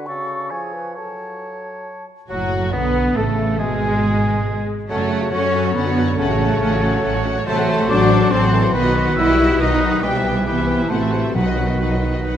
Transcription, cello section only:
2.30 2.70 F#3 medium
2.74 3.16 B3 medium
3.17 3.60 A3 medium
3.60 4.68 G#3 medium
4.89 5.29 A3 loud
5.32 5.74 C#4 medium
5.75 6.17 B3 loud
6.18 7.23 A3 medium
7.46 7.86 A3 loud
7.89 8.32 D4 loud
8.32 8.75 C4 loud
8.75 9.17 B3 loud
9.18 9.60 E4 loud
9.60 10.04 D#4 loud
10.03 10.47 G3 medium
10.46 10.90 B3 medium
10.91 11.35 A3 medium
11.35 12.37 F#3 medium

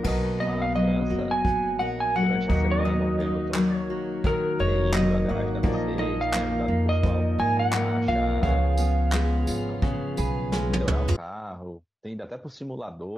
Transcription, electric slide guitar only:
0.40 0.62 D#5 medium
0.62 0.75 F5 medium
0.75 1.31 D#5 medium
1.31 1.79 G#5 loud
1.79 1.85 F#5 medium
2.00 2.15 G#5 medium
2.16 2.73 F#5 medium
2.72 3.77 D#5 medium
3.77 4.29 C#5 medium
4.27 4.62 A#4 medium
4.60 4.94 C#5 medium
4.94 5.46 D#5 medium
5.99 6.21 D#5 medium
6.21 6.89 F5 medium
6.89 7.40 D#5 loud
7.40 7.59 G#5 loud
7.59 8.05 F#5 medium
8.08 8.42 F5 medium
8.43 10.48 F5 medium

